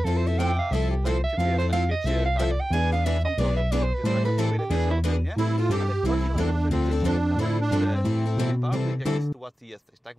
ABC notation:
X:1
M:4/4
L:1/8
Q:"Swing" 1/4=180
K:Am
V:1 name="Soprano saxophone"
(3A c e g f e G c e | f c f ^d e f (3e =d g | ^g f e ^d =d e (3d c B | c B A G ^G E z2 |
z8 | z8 | z8 |]
V:2 name="Accordion"
z8 | z8 | z8 | z8 |
E F G2 E2 D2 | C2 D2 E D2 C- | C3 z4 z |]
V:3 name="Steel-string acoustic guitar"
[F,CEA] [CEA] [F,CEA] z [F,CEA] z [F,CEA] z | [F,CEA] [CEA] [F,CEA] z [F,CEA] z [F,CEA] z | [E,B,D^G] [B,DG] [E,B,DG] z [E,B,DG] z [E,B,DG] z | [E,G,CEA] [CEA] [E,G,CEA] z [E,B,D^G] z [E,B,DG] z |
[E,G,CEA] [CEA] [E,G,CEA] z [E,G,CEA] z [E,G,CEA] z | [D,F,CDA] [CDA] [D,F,CDA] z [D,F,CDA] z [D,F,CDA] z | [E,G,CEA] [CEA] [E,G,CEA] z [E,G,CEA] z [E,G,CEA] z |]
V:4 name="Steel-string acoustic guitar"
[F,CEA] z [F,CEA] z [F,CEA] z [F,CEA] z | [F,CEA] z [F,CEA] z [F,CEA] z [F,CEA] z | [E,B,D^GB] z [E,B,DGB] z [E,B,DGB] z [E,B,DGB] z | [E,G,CEA] z [E,G,CEA] z [E,B,D^GB] z [E,B,DGB] z |
[E,G,CEA] z [E,G,CEA] z [E,G,CEA] z [E,G,CEA] z | [D,F,CDA] z [D,F,CDA] z [D,F,CDA] z [D,F,CDA] z | [E,G,CEA] z [E,G,CEA] z [E,G,CEA] z [E,G,CEA] z |]
V:5 name="Tine electric piano" clef=bass
F,,4 C,,4 | F,,4 C,,4 | E,,4 B,,,4 | A,,4 E,,4 |
A,,2 G,, G,, C,,2 E,,2 | D,,2 F,,2 A,,2 G,,2 | A,,2 B,,2 C, C, D,2 |]